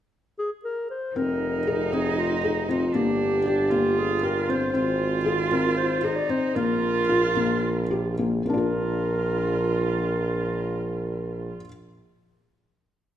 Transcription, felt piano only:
1.16 C4
1.67 G#4
1.92 C4
2.44 G#4
2.69 C4
2.95 A#3
3.46 G4
3.72 A#3
4.23 G4
4.49 C4
4.74 C4
5.25 G#4
5.51 C4
6.04 G#4
6.29 C4
6.56 A#3
7.09 F4
7.36 A#3
7.91 G4
8.19 A#3
8.46 A#3 D4
8.54 F4 A#4

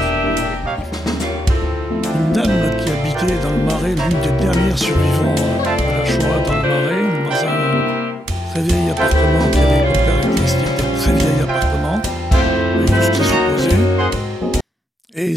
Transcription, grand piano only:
0.23 G3 A#3 D4 E4
1.05 G3 A#3 C#4 G4
1.90 F3 A3 C4 E4
2.30 F3 A3 C4 D4
3.55 A3 A#3 D4 F4
4.39 G3 A#3 C#4 E4
5.22 G3 A3 C4 E5
6.07 G3 A3 C4 F4
7.73 C3 G3 A#3 D4 E4
9.39 F3 A3 C4 E4 G4
10.23 F3 A3 C4 C#4 G4
11.07 F3 A3 C4 C#4 G4
12.73 F3 A3 C4 E4 G4
14.41 F#3 A#3 C4 D#4 G#4

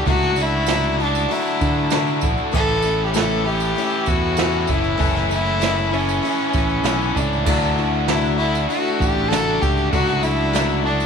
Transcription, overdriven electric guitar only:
0.06 D3 A3 D4 F#4
0.98 D3 A3 D4 F#4
1.91 D3 A3 D4 F#4
2.52 A2 E3 A3 C#4
2.57 E4
3.45 A2 E3 A3 C#4 E4
4.39 A2 E3 A3 C#4 E4
4.97 A2 E3 A3 C#4 E4
5.91 A2 E3 A3 C#4 E4
6.84 A2 E3 A3 C#4 E4
7.46 D3 A3 D4 F#4
8.38 D3 A3 D4 F#4
9.32 D3 A3 D4 F#4
9.92 D3 A3 D4 F#4
10.85 D3 A3 D4 F#4

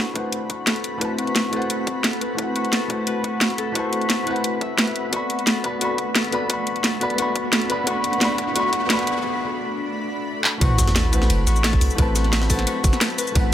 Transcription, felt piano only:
Already playing: A3 E4 B4 C5 F#5
0.14 A3 E4 B4 C5 F#5
0.98 A3 E4 B4
1.03 C4 A5
1.49 A3 E4 B4
1.55 C5 F#5
2.35 A3 E4 B4
2.40 C4 F#5
2.88 A3 E4 B4 C5 F#5
3.72 A3 E4 B4
3.77 C5 A5
4.24 A3 E4 B4
4.29 C4 F#5
5.09 B3 F#4 A4
5.15 D5 B5
5.63 B3 F#4 A4 D5 B5
5.78 B3 F#4 A4
5.83 D5 B5
6.31 B3 F#4 A4 D5 B5
6.46 B3 F#4 A4
6.52 D5 B5
7.00 B3 F#4 A4 D5 B5
7.15 B3 F#4 A4
7.20 D5 B5
7.68 B3 F#4 A4 D5 B5
7.84 B3 F#4 A4
7.89 D5 B5
8.18 B3 F#4 A4
8.23 D5 B5
8.52 B3 F#4 A4
8.58 D5 B5
8.86 B3 F#4 A4
8.92 D5 B5
10.58 A3 E4 B4
10.63 C5 F#5
11.11 A3 E4 B4 C5 F#5
11.95 A3 E4 B4
12.00 C4 A5
12.46 A3 E4 B4
12.52 C5 F#5
13.32 A3 E4 B4
13.37 C4 F#5

